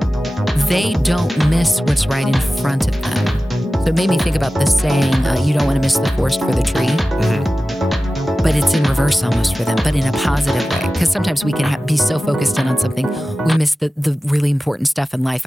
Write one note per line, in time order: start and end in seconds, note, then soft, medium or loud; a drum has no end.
0.00 0.08 G#2 medium
0.00 11.14 F#3 medium
0.00 3.70 B3 medium
0.00 3.70 G#4 medium
0.00 3.70 D#5 medium
0.00 kick loud
0.00 closed hi-hat medium
0.13 0.26 B2 medium
0.13 closed hi-hat soft
0.25 0.29 C#3 medium
0.25 snare soft
0.25 open hi-hat loud
0.37 0.46 G#2 loud
0.37 closed hi-hat medium
0.48 kick loud
0.48 clap loud
0.48 closed hi-hat medium
0.60 0.69 G#3 loud
0.60 closed hi-hat soft
0.71 0.81 D#3 loud
0.71 open hi-hat loud
0.83 0.89 G#2 medium
0.83 closed hi-hat soft
0.94 1.08 B2 medium
0.94 kick loud
0.94 closed hi-hat medium
1.06 1.10 C#3 medium
1.06 snare soft
1.06 closed hi-hat soft
1.18 1.28 G#2 loud
1.18 open hi-hat loud
1.30 snare medium
1.41 1.51 G#3 loud
1.41 kick loud
1.41 clap loud
1.41 closed hi-hat medium
1.53 1.62 D#3 loud
1.53 closed hi-hat soft
1.64 1.71 G#2 medium
1.64 open hi-hat loud
1.76 1.89 B2 medium
1.76 closed hi-hat soft
1.88 1.92 C#3 medium
1.88 kick loud
1.88 snare medium
1.88 closed hi-hat medium
2.00 2.09 G#2 loud
2.00 closed hi-hat soft
2.11 snare soft
2.11 open hi-hat loud
2.23 2.32 G#3 loud
2.23 closed hi-hat soft
2.34 2.44 D#3 loud
2.34 kick loud
2.34 clap loud
2.34 closed hi-hat medium
2.46 2.52 G#2 medium
2.46 closed hi-hat soft
2.57 2.71 B2 medium
2.57 open hi-hat loud
2.69 2.73 C#3 medium
2.69 closed hi-hat soft
2.81 2.90 G#2 loud
2.81 kick loud
2.81 closed hi-hat medium
2.93 snare soft
2.93 closed hi-hat soft
3.04 3.10 G#2 medium
3.04 clap medium
3.04 open hi-hat loud
3.16 3.41 G#2 loud
3.16 snare medium
3.16 closed hi-hat soft
3.27 kick loud
3.27 clap loud
3.27 closed hi-hat medium
3.39 3.43 C#3 medium
3.39 closed hi-hat soft
3.50 3.64 B2 loud
3.50 snare soft
3.50 open hi-hat loud
3.62 3.72 B3 loud
3.62 closed hi-hat soft
3.73 3.83 F#2 loud
3.73 3.88 F#3 medium
3.73 11.14 C#4 medium
3.73 3.88 C#4 medium
3.73 3.88 E4 medium
3.73 11.14 A4 medium
3.73 3.88 A4 medium
3.73 11.14 E5 medium
3.73 kick loud
3.73 closed hi-hat medium
3.86 closed hi-hat soft
3.97 4.07 F#3 loud
3.97 snare soft
3.97 open hi-hat loud
4.09 4.18 C#3 loud
4.09 4.22 F#3 medium
4.09 4.22 C#4 medium
4.09 4.22 E4 medium
4.09 4.22 A4 loud
4.09 closed hi-hat medium
4.20 4.27 F#2 medium
4.20 kick loud
4.20 clap loud
4.20 closed hi-hat medium
4.32 4.45 A2 medium
4.32 closed hi-hat soft
4.43 4.47 B2 medium
4.43 open hi-hat loud
4.55 4.65 F#2 loud
4.55 4.78 F#3 loud
4.55 4.78 C#4 medium
4.55 4.78 E4 medium
4.55 4.78 A4 loud
4.55 closed hi-hat medium
4.67 kick loud
4.67 closed hi-hat medium
4.78 4.88 F#3 loud
4.78 snare soft
4.78 closed hi-hat soft
4.90 5.00 C#3 loud
4.90 5.12 F#3 medium
4.90 5.12 C#4 medium
4.90 5.12 E4 medium
4.90 5.12 A4 loud
4.90 open hi-hat loud
5.02 5.08 F#2 medium
5.02 snare medium
5.02 closed hi-hat soft
5.13 5.27 A2 medium
5.13 kick loud
5.13 clap loud
5.13 closed hi-hat medium
5.25 5.29 B2 medium
5.25 5.39 F#3 medium
5.25 5.39 C#4 medium
5.25 5.39 E4 medium
5.25 5.39 B4 medium
5.25 closed hi-hat soft
5.36 5.46 F#2 loud
5.36 open hi-hat loud
5.48 closed hi-hat soft
5.60 5.69 F#3 loud
5.60 5.74 F#3 medium
5.60 5.74 C#4 medium
5.60 5.74 E4 medium
5.60 5.74 A4 medium
5.60 kick loud
5.60 snare medium
5.60 closed hi-hat medium
5.71 5.81 C#3 loud
5.71 closed hi-hat soft
5.83 5.89 F#2 medium
5.83 snare soft
5.83 open hi-hat loud
5.95 6.08 A2 medium
5.95 6.08 F#3 medium
5.95 6.08 C#4 medium
5.95 6.09 E4 medium
5.95 6.08 A4 loud
5.95 closed hi-hat medium
6.06 6.10 B2 medium
6.06 kick loud
6.06 clap loud
6.06 closed hi-hat medium
6.18 6.27 F#2 loud
6.18 closed hi-hat soft
6.29 open hi-hat loud
6.41 6.64 F#3 loud
6.41 6.51 F#3 loud
6.41 6.64 C#4 medium
6.41 6.64 E4 medium
6.41 6.64 A4 loud
6.41 closed hi-hat medium
6.53 6.63 C#3 loud
6.53 kick loud
6.53 closed hi-hat medium
6.65 6.71 F#2 medium
6.65 snare soft
6.65 closed hi-hat soft
6.76 6.89 A2 medium
6.76 6.98 F#3 medium
6.76 6.98 C#4 medium
6.76 6.98 E4 medium
6.76 6.98 A4 loud
6.76 clap medium
6.76 open hi-hat loud
6.88 6.92 B2 medium
6.88 snare medium
6.99 7.09 F#2 loud
6.99 kick loud
6.99 clap loud
6.99 closed hi-hat medium
7.11 7.25 F#3 medium
7.11 7.25 C#4 medium
7.11 7.25 E4 medium
7.11 7.25 B4 medium
7.11 closed hi-hat soft
7.22 7.32 F#3 loud
7.22 snare soft
7.22 open hi-hat loud
7.34 7.44 C#3 loud
7.34 closed hi-hat soft
7.46 7.52 F#2 medium
7.46 7.60 F#3 medium
7.46 7.60 C#4 medium
7.46 7.60 E4 medium
7.46 7.60 A4 medium
7.46 kick loud
7.46 closed hi-hat medium
7.58 7.71 A2 medium
7.58 closed hi-hat soft
7.69 7.73 B2 medium
7.69 snare soft
7.69 open hi-hat loud
7.81 7.90 F#2 loud
7.81 7.95 F#3 medium
7.81 7.95 C#4 medium
7.81 7.95 E4 medium
7.81 7.95 A4 loud
7.81 closed hi-hat medium
7.92 kick loud
7.92 clap loud
7.92 closed hi-hat medium
8.04 8.13 F#3 loud
8.04 closed hi-hat soft
8.15 8.25 C#3 loud
8.15 open hi-hat loud
8.27 8.34 F#2 medium
8.27 8.50 F#3 loud
8.27 8.50 C#4 medium
8.27 8.50 E4 medium
8.27 8.50 A4 loud
8.27 closed hi-hat medium
8.39 8.52 A2 medium
8.39 kick loud
8.39 closed hi-hat medium
8.51 8.54 B2 medium
8.51 snare soft
8.51 closed hi-hat soft
8.62 8.72 F#2 loud
8.62 8.84 F#3 medium
8.62 8.84 C#4 medium
8.62 8.84 E4 medium
8.62 8.84 A4 loud
8.62 open hi-hat loud
8.74 snare medium
8.74 closed hi-hat soft
8.85 8.95 F#3 loud
8.85 kick loud
8.85 clap loud
8.85 closed hi-hat medium
8.97 9.06 C#3 loud
8.97 9.11 F#3 medium
8.97 9.11 C#4 medium
8.97 9.11 E4 medium
8.97 9.11 B4 medium
8.97 closed hi-hat soft
9.08 9.15 F#2 medium
9.08 open hi-hat loud
9.20 9.33 A2 medium
9.20 closed hi-hat soft
9.32 9.36 B2 medium
9.32 9.46 F#3 medium
9.32 9.46 C#4 medium
9.32 9.46 E4 medium
9.32 9.46 A4 medium
9.32 kick loud
9.32 snare medium
9.32 closed hi-hat medium
9.44 9.53 F#2 loud
9.44 closed hi-hat soft
9.55 snare soft
9.55 open hi-hat loud
9.67 9.76 F#3 loud
9.67 9.81 F#3 medium
9.67 9.81 C#4 medium
9.67 9.81 E4 medium
9.67 9.81 A4 loud
9.67 closed hi-hat medium
9.78 9.88 C#3 loud
9.78 kick loud
9.78 clap loud
9.78 closed hi-hat medium
9.90 9.96 F#2 medium
9.90 closed hi-hat soft
10.01 10.15 A2 medium
10.01 open hi-hat loud
10.13 10.17 B2 medium
10.13 10.36 F#3 loud
10.13 10.36 C#4 medium
10.13 10.36 E4 medium
10.13 10.36 A4 loud
10.13 snare soft
10.13 closed hi-hat medium
10.25 10.35 F#2 loud
10.25 kick loud
10.25 closed hi-hat medium
10.37 snare soft
10.37 closed hi-hat soft
10.48 10.55 F#2 medium
10.48 10.70 F#3 medium
10.48 10.70 C#4 medium
10.48 10.70 E4 medium
10.48 10.70 A4 loud
10.48 clap medium
10.48 open hi-hat loud
10.60 10.64 A3 medium
10.60 snare medium
10.60 closed hi-hat soft
10.71 10.78 F#2 medium
10.71 clap loud
10.71 closed hi-hat medium
10.83 10.89 F#2 loud
10.83 10.97 F#3 medium
10.83 10.97 C#4 medium
10.83 10.97 E4 medium
10.83 10.97 B4 medium
10.83 closed hi-hat soft
10.95 11.01 E2 loud
10.95 snare soft
10.95 open hi-hat loud
11.06 11.13 F#2 medium
11.06 closed hi-hat soft
11.18 11.28 G#2 loud
11.18 13.57 F#3 medium
11.18 11.32 G#3 medium
11.18 13.57 B3 medium
11.18 11.32 D#4 medium
11.18 11.32 F#4 medium
11.18 13.57 G#4 medium
11.18 11.32 B4 medium
11.18 13.57 D#5 medium
11.41 11.51 G#3 loud
11.53 11.62 D#3 loud
11.53 11.67 G#3 medium
11.53 11.67 D#4 medium
11.53 11.67 F#4 medium
11.53 11.67 B4 loud
11.64 11.71 G#2 medium
11.64 clap loud
11.76 11.89 B2 medium
11.87 11.91 C#3 medium
11.99 12.09 G#2 medium
11.99 12.22 G#3 loud
11.99 12.22 D#4 medium
11.99 12.22 F#4 medium
11.99 12.22 B4 loud
12.23 12.32 G#3 loud
12.34 12.44 D#3 loud
12.34 12.56 G#3 medium
12.34 12.56 D#4 medium
12.34 12.56 F#4 medium
12.34 12.56 B4 loud
12.46 12.52 G#2 medium
12.57 12.71 B2 medium
12.57 clap loud
12.69 12.73 C#3 medium
12.69 12.83 G#3 medium
12.69 12.83 D#4 medium
12.69 12.83 F#4 medium
12.69 12.83 C#5 medium
12.81 12.90 G#2 loud
13.04 13.14 G#3 loud
13.04 13.18 G#3 medium
13.04 13.18 D#4 medium
13.04 13.18 F#4 medium
13.04 13.18 B4 medium
13.16 13.25 D#3 loud
13.27 13.34 G#2 medium
13.39 13.52 B2 medium
13.39 13.53 G#3 medium
13.39 13.53 D#4 medium
13.39 13.53 F#4 medium
13.39 13.53 B4 loud
13.50 13.54 C#3 medium
13.50 clap loud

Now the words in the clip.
they don't miss what's right in front of them. So it made me think about the saying, uh, you don't want to miss the forest for the tree. But it's in reverse almost for them, but in a positive way. Because sometimes we can ha- be so focused in on something, we miss the, the really important stuff in life.